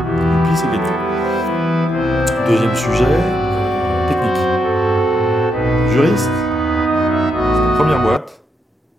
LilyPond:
<<
  \new Staff \with { instrumentName = "Pipe organ" } { \time 3/4 \key e \minor \tempo 4 = 66 << { g'8. a'16 b'16 c''16 b'8 c''8 d''16 e''16 | d''4. c''8 a'4 | b'4. dis''16 e''16 dis''4 | } \\ { <b e'>2 <c' e'>4 | <c' fis'>2. | <b dis'>2 <b fis'>4 | } >> }
  \new Staff \with { instrumentName = "Pipe organ" } { \clef bass \time 3/4 \key e \minor <e, e>8 fis8 g8 e8 <c, c>8 b,8 | <a,, a,>8 g,8 e,8 fis,8 g,8 a,8 | <b,, b,>8 fis,8 dis,8 fis,8 <a,, a,>8 fis,8 | }
>>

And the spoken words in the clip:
Youpi, c'est gagné. Deuxième sujet, euh, technique. Tu es juriste, c'est ta première boîte,